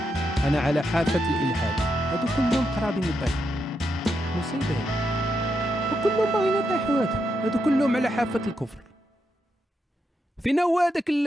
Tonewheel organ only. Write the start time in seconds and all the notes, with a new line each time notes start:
0.15 A3 B3 C#4 E4 G5
4.05 G#3 B3 D4 E4 F#4
4.87 A3 B3 C#4 E4 G4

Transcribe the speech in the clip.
أنا على حافة الإلحاد. هادو كلهم قرابين يطيحوا. مصيبة هادي. وكلهم باغيين يطيحوا هادو. هادو كلهم على حافة الكفر. فينا هو هذاك